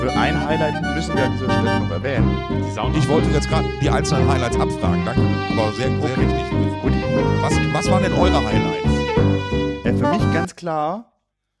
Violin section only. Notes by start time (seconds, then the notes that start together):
0.06 D5
0.40 D#5
0.48 F#5
0.73 D#5
0.83 D5
1.09 A#4
1.18 D5
2.03 G4
2.20 F4
2.53 D#4
2.87 G4
3.19 G#4
4.02 G4
4.19 F4
4.53 D#4
4.85 F4
5.02 G4
6.02 G4
6.19 F4
6.53 D#4
6.87 G4
7.03 C5
7.19 A#4
7.53 G#4
7.86 C5
8.02 B4
8.51 A4
8.84 B4
9.08 A4
9.17 B4